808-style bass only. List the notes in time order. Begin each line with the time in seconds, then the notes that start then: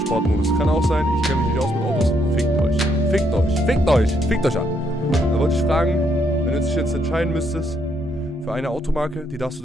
0.26 D2
0.65 D2
1.63 A2
2.01 D2
2.59 D2
3.37 D2
3.76 D2
5.13 D2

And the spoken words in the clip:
Sportmodus. Kann auch sein, ich kenne mich nicht aus mit Autos. Fickt euch. Fickt euch. Fickt euch. Fickt euch alle. Da wollte ich fragen, wenn du dich jetzt entscheiden müsstest für eine Automarke, die darfst du